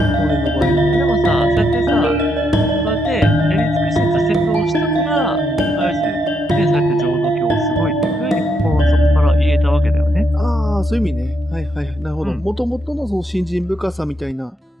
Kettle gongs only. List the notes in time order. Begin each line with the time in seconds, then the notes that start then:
Already playing: D2
0.62 D3
1.24 D#4
1.88 D4
2.53 D#4
3.23 D#3
3.96 D#4
4.75 D#4
5.60 D#4
6.51 D3
7.51 D#4
8.71 D2